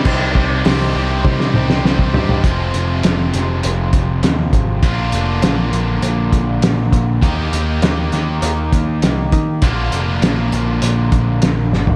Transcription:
<<
  \new Staff \with { instrumentName = "Upright piano" } { \time 4/4 \key f \dorian \tempo 4 = 100 <ees' g' c''>8 <ees' g' c''>8 <ees' g' c''>8 <ees' g' c''>8 <ees' g' c''>8 <ees' g' c''>8 <ees' g' c''>8 <ees' g' c''>8 | r1 | r1 | r1 |
r1 | }
  \new Staff \with { instrumentName = "Overdriven electric guitar" } { \clef bass \time 4/4 \key f \dorian <c ees g c' g'>8 <c ees g c' g'>8 <c ees g c' g'>8 <c ees g c' g'>8 <c ees g c' g'>8 <c ees g c' g'>8 <c ees g c' g'>8 <c ees g c' g'>8 | <f, c f aes c' f'>1 | <bes, d bes d' f'>1 | <ees bes ees' g'>1 |
<bes, d bes d' f'>1 | }
  \new Staff \with { instrumentName = "Picked electric bass" } { \clef bass \time 4/4 \key f \dorian c,4 c,8 c,8 c,8 c,8 c,8 g,8 | f,,8 f,,8 f,,8 f,,8 f,,8 f,,8 ees,8 aes,,8 | bes,,8 f,,8 bes,,8 bes,,8 bes,,8 bes,,8 bes,,8 bes,,8 | ees,8 ees,8 ees,8 ees,8 ees,8 ees,8 c,8 ees8 |
bes,,8 f,,8 bes,,8 bes,,8 bes,,8 bes,,8 bes,,8 g,,8 | }
  \new DrumStaff \with { instrumentName = "Drums" } \drummode { \time 4/4 <cymc bd>8 bd8 <hho sn>4 <bd tommh>16 sn16 toml16 sn16 sn16 bd16 tomfh16 tomfh16 | <hh bd>8 hh8 <hh sn>8 <hh sn>8 hh8 <hh bd>8 <hh sn>8 <hh bd>8 | <hh bd>8 hh8 <hh sn>8 hh8 hh8 <hh bd>8 <hh sn>8 <hh bd>8 | <hh bd>8 hh8 <hh sn>8 <hh sn>8 hh8 <hh bd>8 <hh sn>8 <hh bd>8 |
<hh bd>8 hh8 <hh sn>8 hh8 hh8 <hh bd>8 <hh sn>8 sn16 tomfh16 | }
>>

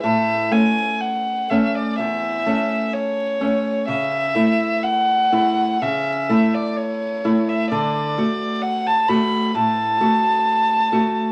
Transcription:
<<
  \new Staff \with { instrumentName = "Violin" } { \time 4/4 \key a \major \tempo 4 = 64 e''8 gis''8 fis''8 e''16 d''16 e''4 cis''4 | e''4 fis''4 e''8. d''16 cis''8. e''16 | d''4 fis''16 a''16 b''8 a''2 | }
  \new Staff \with { instrumentName = "Nylon-string guitar" } { \time 4/4 \key a \major a,8 <a cis'>4 <a cis'>8 e,8 <a cis'>4 <a cis'>8 | cis8 <a e'>4 <a e'>8 cis8 <a e'>4 <a e'>8 | d8 <a fis'>4 <a fis'>8 a,8 <a fis'>4 <a fis'>8 | }
>>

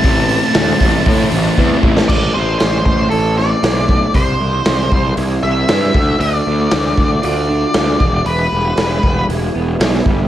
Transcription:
<<
  \new Staff \with { instrumentName = "Lead electric guitar" } { \time 4/4 \key a \minor \tempo 4 = 117 a''2.~ a''8 r8 | d''8 c''8 c''8 c''8 a'8 d''4. | c''2 r8 e''4. | d''2 d''2 |
b'2 r2 | }
  \new Staff \with { instrumentName = "Distorted electric guitar" } { \time 4/4 \key a \minor <a, e a c' e'>4 <a, e a c' e'>8 <a c' e'>8 <e a c' e'>4 <e a c' e'>8 <a c' e'>8 | r1 | r1 | r1 |
r1 | }
  \new Staff \with { instrumentName = "Clean electric guitar" } { \clef bass \time 4/4 \key a \minor r1 | a,8 e8 e8 a8 e'8 c'8 e'8 a8 | c8 e8 e8 g8 e'8 c'8 e'8 d8 | d8 a8 d8 a8 f'8 d'8 f'8 e8 |
e8 g8 e8 g8 e'8 b8 e'8 g8 | }
  \new Staff \with { instrumentName = "Picked electric bass" } { \clef bass \time 4/4 \key a \minor a,,4 d,8 a,,8 a,8 a,,8 e,8 a,,8 | a,,8 a,,8 a,,8 a,,8 a,,4 b,,4 | c,8 c,8 c,8 c,8 c,8 c,8 g,8 d,8 | d,8 d,8 d,8 d,8 d,4 d,8 e,,8 |
e,,8 e,,8 e,,8 e,,8 e,,8 e,,8 b,,8 g,,8 | }
  \new DrumStaff \with { instrumentName = "Drums" } \drummode { \time 4/4 <hho bd>8 hho8 <hho sn>8 <hho bd>8 <hho bd>8 hho8 bd8 bd16 sn16 | <cymc bd>4 <hho sn>8 bd8 hho8 sn8 <hho sn>8 bd8 | <hho bd>4 <hho sn>8 bd8 hho4 <hho sn>8 bd8 | hho4 <hho sn>8 bd8 hho4 <hho sn>8 bd8 |
hho4 <hho sn>8 bd8 hho4 <hho sn>16 sn16 bd8 | }
>>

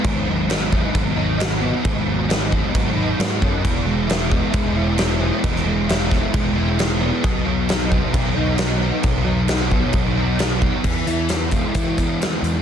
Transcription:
<<
  \new Staff \with { instrumentName = "Distorted electric guitar" } { \time 4/4 \key e \major \tempo 4 = 133 gis,8 fis8 dis'8 b8 fis8 dis'8 fis8 b8 | gis,8 fis8 dis'8 b8 fis8 dis'8 fis8 b8 | e8 gis8 e'8 b8 gis8 e'8 gis8 b8 | e8 gis8 e'8 b8 gis8 e'8 gis8 b8 |
b,8 fis8 dis'8 b8 fis8 dis'8 fis8 b8 | b,8 fis8 dis'8 b8 fis8 dis'8 fis8 b8 | e8 e'8 b8 gis8 e'8 b8 gis8 e8 | }
  \new Staff \with { instrumentName = "Picked electric bass" } { \clef bass \time 4/4 \key e \major gis,,2 gis,,2 | gis,,2 gis,,4 gis,8 fis,8 | e,,2 e,,2 | e,,2 e,,2 |
b,,2 b,,2 | b,,2 b,,2 | e,8 e,4. e4. e,8 | }
  \new DrumStaff \with { instrumentName = "Drums" } \drummode { \time 4/4 <cymc bd>4 <cymc sn>8 bd8 <cymc bd>4 <cymc sn>4 | <cymc bd>4 <cymc sn>8 bd8 <cymc bd>4 <cymc sn>8 bd8 | <cymc bd>4 <cymc sn>8 bd8 <cymc bd>4 <cymc sn>4 | <cymc bd>16 sn8. <cymc sn>8 <bd sn>8 <cymc bd>4 <cymc sn>4 |
<cymc bd>4 <cymc sn>8 bd8 <cymc bd>4 <cymc sn>4 | <cymc bd>4 <cymc sn>8 bd8 <cymc bd>4 <cymc sn>8 bd8 | <cymc bd>8 hh8 <hh sn>8 <hh bd>8 <hh bd>8 <hh bd>8 <hh sn>8 hh8 | }
>>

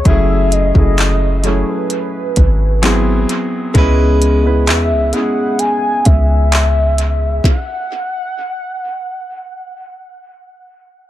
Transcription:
<<
  \new Staff \with { instrumentName = "Soft synth lead" } { \time 4/4 \key cis \minor \tempo 4 = 65 e''8 dis''4 cis''16 b'4.~ b'16 r8 | r4 e''8 fis''8 gis''8 e''4. | fis''2. r4 | }
  \new Staff \with { instrumentName = "Grand piano" } { \time 4/4 \key cis \minor <fis a cis' e' gis'>8 r16 <fis a cis' e' gis'>8 r16 <fis a cis' e' gis'>4. <fis b bis e' gis'>8. r16 | <gis b cis' e' b'>8 r16 <gis b cis' e' b'>8 r16 <gis b cis' e' gis'>4. r4 | r1 | }
  \new Staff \with { instrumentName = "808-style bass" } { \clef bass \time 4/4 \key cis \minor fis,,8. fis,,4 r8. gis,,4 r8 | cis,4 e,16 cis,16 r4 cis,4. | r1 | }
  \new DrumStaff \with { instrumentName = "Drums" } \drummode { \time 4/4 <hh bd>8 hh16 bd16 <hc hh>8 hh8 hh8 <hh bd>8 <hc hh>8 hh8 | <hh bd>8 hh8 <hc hh>8 hh8 hh8 <hh bd>8 <hc hh>8 hh8 | <bd sn>4 r4 r4 r4 | }
>>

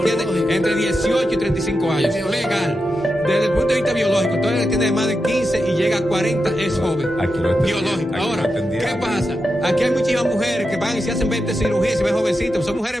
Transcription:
<<
  \new Staff \with { instrumentName = "Clean electric guitar" } { \time 4/4 \key f \lydian \tempo 4 = 150 a'4. b'4 c''8 r4 | r4 d''4 f''4. d''8 | c''4. d''4 e''8 r4 | r4 c''2. |
a'4. b'4 c''8 r4 | r4 d''4 f''4. d''8 | c''4. d''4 e''8 r4 | r4 c''2. | }
  \new Staff \with { instrumentName = "Ambient pad" } { \time 4/4 \key f \lydian << { a'1 | d''1~ | d''1 | c''1 |
a'1~ | a'1 | c''1 | c''1 | } \\ { <f, c e' g'>1 | <g, d f'>1 | <a, e c' g'>1 | <d, d e' f'>1 |
<f, c e' g'>1 | <g, d b f'>1 | <a, e c' g'>1 | <d, d e' f'>1 | } >> }
>>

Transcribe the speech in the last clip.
tiene entre 18 y 35 años. Legal. Desde el punto de vista biológico, todo el que tiene más de 15 y llega a 40 es No, joven. aquí lo entendieron, Biológico. aquí lo Ahora, entendieron. ¿qué pasa? Aquí hay muchísimas mujeres que van y se hacen 20 cirugías y se ven jovencitas, son mujeres